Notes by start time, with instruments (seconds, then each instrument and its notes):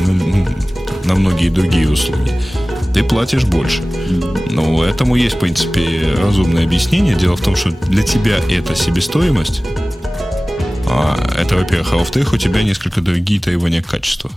Already playing: synth keys E3 B3 F#4 G#4
0.05 shaker
0.19 nylon-string guitar G#4 B4, shaker
0.32 808-style bass F#1, nylon-string guitar E4 G#4, shaker
0.47 cross-stick, shaker
0.60 808-style bass E1, shaker
0.75 nylon-string guitar G#4 B4, shaker
0.87 nylon-string guitar E4 G#4, cross-stick, shaker
1.03 shaker
1.15 808-style bass D#1, cross-stick, shaker
1.30 nylon-string guitar A4 C#5, shaker
1.43 808-style bass E1, shaker
1.59 nylon-string guitar G#4 B4, shaker
1.68 808-style bass B1, synth keys B2 B3 D#4, nylon-string guitar F#4 A4, shaker
1.73 synth keys A4
1.86 shaker
1.99 nylon-string guitar G#4 B4, shaker
2.13 808-style bass B1, cross-stick, shaker
2.27 nylon-string guitar F#4 B4, shaker
2.41 shaker
2.54 808-style bass A1, nylon-string guitar E4 G#4, shaker
2.69 nylon-string guitar F#4 A4, cross-stick, shaker
2.82 808-style bass B1, shaker
2.98 nylon-string guitar G#4 B4, shaker
3.10 nylon-string guitar F#4 A4, cross-stick, shaker
3.25 shaker
3.37 808-style bass B1, cross-stick, shaker
3.52 nylon-string guitar G#4 B4, shaker
3.63 808-style bass E1, synth keys E3 B3 F#4, nylon-string guitar G#4, cross-stick, shaker
3.67 nylon-string guitar E4, synth keys G#4
3.81 shaker
3.93 nylon-string guitar G#4 B4, shaker
4.08 shaker
4.21 nylon-string guitar A4 C#5, shaker
4.35 nylon-string guitar G#4 B4, cross-stick, shaker
4.50 shaker
4.63 nylon-string guitar G#4 B4, shaker
4.76 808-style bass F#1, nylon-string guitar E4 G#4, shaker
4.91 cross-stick, shaker
5.04 808-style bass E1, shaker
5.20 nylon-string guitar G#4 B4, shaker
5.32 nylon-string guitar E4 G#4, cross-stick
5.48 shaker
5.58 synth keys E3 B3 F#4 G#4, cross-stick, shaker
5.74 808-style bass D#1, nylon-string guitar A4 C#5, shaker
5.87 cross-stick, shaker
6.03 808-style bass A1, nylon-string guitar G#4 B4, shaker
6.13 808-style bass B1, synth keys B2 B3 D#4, nylon-string guitar F#4 A4, kick, shaker
6.18 synth keys G#4
6.24 synth keys A4
6.30 shaker
6.43 nylon-string guitar G#4 B4, shaker
6.58 808-style bass B1, kick, cross-stick, shaker
6.71 nylon-string guitar F#4 B4, shaker
6.86 shaker
6.99 808-style bass A1, nylon-string guitar E4 G#4, shaker
7.13 nylon-string guitar F#4 A4, cross-stick, shaker
7.26 808-style bass B1, kick, shaker
7.42 nylon-string guitar G#4 B4, shaker
7.54 nylon-string guitar F#4 A4, cross-stick, shaker
7.70 shaker
7.82 808-style bass B1, kick, cross-stick, shaker
7.96 nylon-string guitar G#4 B4, shaker
8.07 808-style bass E1, synth keys E3 B3 F#4, nylon-string guitar G#4, cross-stick, shaker
8.11 nylon-string guitar E4, synth keys G#4
8.26 shaker
8.37 nylon-string guitar G#4 B4, kick, shaker
8.52 shaker
8.66 nylon-string guitar A4 C#5, shaker
8.80 nylon-string guitar G#4 B4, kick, cross-stick, shaker
8.94 shaker
9.08 nylon-string guitar G#4 B4, shaker
9.21 808-style bass F#1, nylon-string guitar E4 G#4, shaker
9.36 cross-stick, shaker
9.48 808-style bass E1, kick, shaker
9.64 nylon-string guitar G#4 B4, shaker
9.76 nylon-string guitar E4 G#4, kick, cross-stick, shaker
9.92 shaker
10.04 808-style bass D#1, synth keys D#5 F#5, cross-stick, shaker
10.18 nylon-string guitar A4 C#5, synth keys C#5 E5, shaker
10.32 808-style bass E1, synth keys C#5, shaker
10.47 synth keys G#4 B4, nylon-string guitar G#4 B4, shaker
10.57 808-style bass B1, synth keys B2 B3 D#4, nylon-string guitar F#4 A4, kick, shaker
10.62 synth keys A4
10.75 shaker
10.88 nylon-string guitar G#4 B4, shaker
11.02 808-style bass B1, kick, cross-stick, shaker
11.16 nylon-string guitar F#4 B4, shaker
11.30 shaker
11.43 808-style bass A1, nylon-string guitar E4 G#4, shaker
11.58 nylon-string guitar F#4 A4, cross-stick, shaker
11.71 808-style bass B1, kick, shaker
11.86 nylon-string guitar G#4 B4, shaker
11.98 nylon-string guitar F#4 A4, cross-stick, shaker
12.14 shaker
12.26 808-style bass B1, kick, cross-stick, shaker
12.41 nylon-string guitar G#4 B4, shaker
12.52 808-style bass E1, synth keys E3 B3 F#4, nylon-string guitar E4 G#4, cross-stick, shaker
12.57 synth keys G#4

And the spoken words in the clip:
ну, ну, на многие другие услуги, ты платишь больше. Но этому есть, в принципе, разумное объяснение. Дело в том, что для тебя это себестоимость, это, во-первых. А во-вторых, у тебя несколько другие требования к качеству.